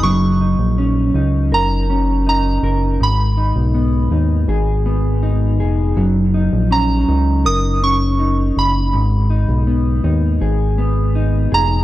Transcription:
<<
  \new Staff \with { instrumentName = "Synth bell" } { \time 4/4 \key fis \major \tempo 4 = 81 cis'''4. r8 ais''4 ais''4 | b''2.~ b''8 r8 | r4 ais''4 dis'''8 cis'''4 b''8~ | b''4. r2 ais''8 | }
  \new Staff \with { instrumentName = "Clean electric guitar" } { \time 4/4 \key fis \major fis8 dis'8 cis'8 dis'8 ais'8 cis'8 dis'8 ais'8 | gis,8 dis'8 b8 dis'8 gis'8 b8 dis'8 gis'8 | fis8 dis'8 cis'8 dis'8 ais'8 cis'8 dis'4 | gis,8 dis'8 b8 dis'8 gis'8 b8 dis'8 gis'8 | }
  \new Staff \with { instrumentName = "Analog synth bass" } { \clef bass \time 4/4 \key fis \major fis,,8. ais,,8. cis,8 fis,,4. fis,,8 | gis,,8. b,,8. dis,8 gis,,4. eis,,8 | fis,,8. ais,,8. cis,8 fis,,4. fis,,8 | gis,,8. b,,8. dis,8 gis,,4. eis,,8 | }
>>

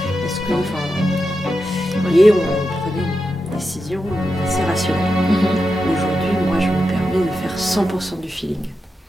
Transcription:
<<
  \new Staff \with { instrumentName = "Violin section" } { \time 4/4 \key fis \minor \tempo 4 = 114 b'4. d''8 cis''4 b'4 | cis''4. a'8 gis'8 r4. | fis'1~ | fis'1 | }
  \new Staff \with { instrumentName = "Violin section" } { \time 4/4 \key fis \minor r4 <d' fis'>4 r4 <d' fis'>4 | r4 <cis' eis'>4 r4 <cis' eis'>4 | <cis' fis'>1~ | <cis' fis'>1 | }
  \new Staff \with { instrumentName = "Viola section" } { \clef bass \time 4/4 \key fis \minor r4 <fis b>4 r4 <fis b>4 | r4 <gis b>4 r4 <gis b>4 | <fis a>1~ | <fis a>1 | }
  \new Staff \with { instrumentName = "Harp" } { \clef bass \time 4/4 \key fis \minor <fis, fis>8 fis8 d8 fis8 d8 fis8 d8 fis8 | fis,8 eis8 cis8 eis8 fis,8 cis8 eis8 cis8 | <fis, fis a cis' a'>1~ | <fis, fis a cis' a'>1 | }
  \new Staff \with { instrumentName = "Cello section" } { \clef bass \time 4/4 \key fis \minor fis,4 r4 fis,4 r4 | fis,4 r4 fis,4 r4 | fis,1~ | fis,1 | }
>>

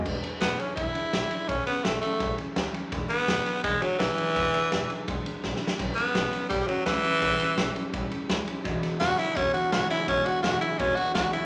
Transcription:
<<
  \new Staff \with { instrumentName = "Tenor saxophone" } { \time 4/4 \key e \mixolydian \tempo 4 = 168 r4 b8 cis'8 e'2 | cis'8 b8 a8 a4 r4. | r8 b4. gis8 fis8 e4~ | e2 r2 |
r8 b4. g8 fis8 e4~ | e2 r2 | r4 fis'8 e'8 cis'8 fis'8 fis'8 e'8 | cis'8 fis'8 fis'8 e'8 cis'8 fis'8 fis'8 e'8 | }
  \new Staff \with { instrumentName = "Steel-string acoustic guitar" } { \clef bass \time 4/4 \key e \mixolydian <e, b, e gis d' e'>8 <e gis d' e'>8 <e gis d' e'>8 <e gis d' e'>8 <e, b, e gis d' e'>8 <e gis d' e'>8 <e gis d' e'>8 <e gis d' e'>8 | <a, e g cis' e'>8 <g cis' e'>8 <e g cis' e'>8 <g cis' e'>8 <a, e g cis' e'>8 <g cis' e'>8 <e g cis' e'>8 <g cis' e'>8 | <e, b, e gis d' e'>8 <e gis d' e'>8 <e gis d' e'>8 <e gis d' e'>8 <e, b, e gis d' e'>8 <e gis d' e'>8 <e gis d' e'>8 <e gis d' e'>8 | <e, b, e gis d' e'>8 <e gis d' e'>8 <e gis d' e'>8 <e gis d' e'>8 <e, b, e gis d' e'>8 <e gis d' e'>8 <e gis d' e'>8 <e gis d' e'>8 |
<a, e g cis' e'>8 <g cis' e'>8 <e g cis' e'>8 <g cis' e'>8 <a, e g cis' e'>8 <g cis' e'>8 <e g cis' e'>8 <g cis' e'>8 | <a, e g cis' e'>8 <g cis' e'>8 <e g cis' e'>8 <g cis' e'>8 <a, e g cis' e'>8 <g cis' e'>8 <e g cis' e'>8 <g cis' e'>8 | <e, b, e gis d' e'>8 <e gis d' e'>8 <e gis d'>8 <e gis d' e'>8 <e, b, e gis d' e'>8 <e gis d' e'>8 <e gis d' e'>8 <e gis d' e'>8 | <e, b, e gis d' e'>8 <e gis d' e'>8 <e gis d' e'>8 <e gis d' e'>8 <e, b, e gis d' e'>8 <e gis d' e'>8 <e gis d' e'>8 <e gis d' e'>8 | }
  \new Staff \with { instrumentName = "Clean electric guitar" } { \clef bass \time 4/4 \key e \mixolydian r1 | r1 | r1 | r1 |
r1 | r1 | <e, b,>4 <e, cis>8 <e, cis>8 <e, b,>4 <e, cis>8 <e, cis>8 | <e, b,>4 <e, cis>8 <e, cis>8 <e, b,>4 <e, cis>8 <e, cis>8 | }
  \new Staff \with { instrumentName = "Upright bass" } { \clef bass \time 4/4 \key e \mixolydian e,,8 r8 e,,8 r8 e,,8 r8 gis,,8 r8 | a,,8 r8 a,,8 r8 a,,8 r8 cis,8 r8 | e,,8 r8 e,,8 r8 e,,8 r8 gis,,8 r8 | e,,8 r8 e,,8 r8 e,,8 r8 b,,8 r8 |
a,,8 r8 a,,8 r8 a,,8 r8 cis,8 r8 | a,,8 r8 a,,8 r8 a,,8 r8 cis,8 r8 | e,,8 r8 e,,8 r8 e,,8 r8 gis,,8 r8 | e,,8 r8 e,,8 r8 e,,8 r8 cis,8 r8 | }
  \new DrumStaff \with { instrumentName = "Drums" } \drummode { \time 4/4 <cymc bd>8 cymr8 <cymr sn>8 cymr8 <bd cymr>8 cymr8 <cymr sn>8 cymr8 | <bd cymr>8 cymr8 <cymr sn>8 <cymr sn>8 <bd cymr sn>8 cymr8 <cymr sn>8 cymr8 | <bd cymr sn>8 cymr8 <cymr sn>8 <cymr sn>8 <bd cymr>8 cymr8 <cymr sn>8 cymr8 | <bd cymr>8 cymr8 <cymr sn>8 cymr8 <bd cymr>8 cymr8 \tuplet 3/2 { <bd sn>8 sn8 sn8 } |
<cymc bd cymr sn>8 <cymr sn>8 <cymr sn>8 <cymr sn>8 <bd cymr sn>8 cymr8 <cymr sn>8 cymr8 | <bd cymr>8 cymr8 <cymr sn>8 cymr8 <bd cymr>8 cymr8 <cymr sn>8 cymr8 | <bd cymr sn>8 <cymr sn>8 <cymr sn>8 <cymr sn>8 <bd cymr sn>8 cymr8 <cymr sn>8 cymr8 | <bd cymr>8 cymr8 <cymr sn>8 cymr8 <bd cymr>8 cymr8 <bd cymr sn>8 cymr8 | }
>>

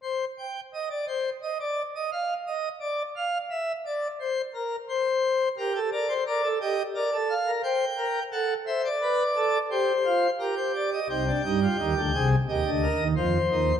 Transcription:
<<
  \new Staff \with { instrumentName = "Pipe organ" } { \time 4/4 \key c \minor \tempo 4 = 87 << { c''8 g''8 ees''16 d''16 c''8 ees''16 d''8 ees''16 f''8 ees''8 | d''8 f''8 e''8 d''8 c''8 bes'8 c''4 | bes'16 a'16 bes'16 c''16 d''8 ees''8 d''8 f''8 g''4 | fis''8 e''16 d''4~ d''16 c''4 bes'16 c''16 d''16 ees''16 |
g''2 ees''4 r4 | } \\ { r1 | r1 | g'8 d''8 bes'16 a'16 g'8 bes'16 a'8 bes'16 c''8 bes'8 | a'8 c''8 b'8 a'8 g'8 f'8 g'4 |
ees'16 d'16 ees'16 f'16 g'8 aes'8 g'8 bes'8 c''4 | } >> }
  \new Staff \with { instrumentName = "Pipe organ" } { \clef bass \time 4/4 \key c \minor r1 | r1 | r1 | r1 |
<c, c>8 <g, g>8 <ees, ees>16 <d, d>16 <c, c>8 <ees, ees>16 <d, d>8 <ees, ees>16 <f, f>8 <ees, ees>8 | }
>>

